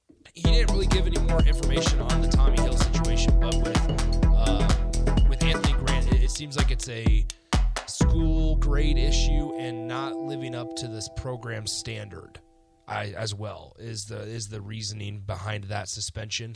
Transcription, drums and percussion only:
0.45 kick, maracas
0.68 closed hi-hat, high bongo, maracas
0.82 maracas
0.92 kick, clap, maracas
1.15 closed hi-hat, high bongo, maracas
1.29 maracas
1.39 kick, claves, maracas
1.53 claves
1.63 closed hi-hat, high bongo, maracas
1.76 maracas
1.87 kick, clap, maracas
2.00 high bongo
2.10 clap, closed hi-hat, claves, maracas
2.24 maracas
2.34 kick, maracas
2.47 high bongo
2.57 closed hi-hat, maracas
2.72 maracas
2.80 kick, clap, claves, maracas
2.95 high bongo
3.05 closed hi-hat, maracas
3.18 maracas
3.28 kick, high bongo, maracas
3.52 closed hi-hat, claves, maracas
3.65 maracas
3.76 kick, clap, high bongo, maracas
3.89 low conga, claves
3.99 clap, closed hi-hat, maracas
4.13 claves, maracas
4.23 kick, high bongo, maracas
4.46 closed hi-hat, maracas
4.60 high bongo, maracas
4.70 kick, clap, maracas
4.94 closed hi-hat, maracas
5.07 high bongo, maracas
5.17 kick, claves, maracas
5.41 closed hi-hat, claves, maracas
5.54 high bongo, maracas
5.65 kick, clap, maracas
5.88 clap, closed hi-hat, high bongo, claves, maracas
6.01 maracas
6.12 kick
6.35 closed hi-hat
6.59 kick, clap
6.83 closed hi-hat
7.06 kick
7.30 closed hi-hat
7.53 kick, clap
7.77 clap, closed hi-hat
8.01 kick, floor tom

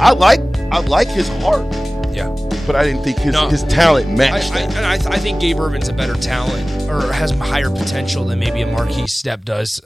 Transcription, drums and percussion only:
0.21 closed hi-hat
0.54 kick, closed hi-hat
0.73 snare
0.87 kick, open hi-hat
1.20 snare, closed hi-hat
1.39 snare
1.53 closed hi-hat
1.71 snare
1.85 closed hi-hat
2.04 kick
2.18 closed hi-hat
2.37 closed hi-hat
2.51 snare, closed hi-hat
2.84 closed hi-hat
3.17 kick, closed hi-hat
3.50 kick, closed hi-hat
3.69 closed hi-hat
3.84 snare, closed hi-hat
4.17 closed hi-hat
4.36 snare
4.49 closed hi-hat
4.69 snare
4.82 closed hi-hat
5.01 kick
5.15 snare, closed hi-hat
5.48 closed hi-hat
5.81 kick, closed hi-hat
6.00 snare
6.15 kick, open hi-hat
6.47 snare, closed hi-hat
6.66 snare
6.79 closed hi-hat
6.99 snare
7.13 closed hi-hat
7.31 kick
7.46 closed hi-hat
7.65 closed hi-hat
7.78 snare, closed hi-hat
8.12 closed hi-hat
8.46 kick, closed hi-hat
8.78 kick, closed hi-hat
8.97 closed hi-hat

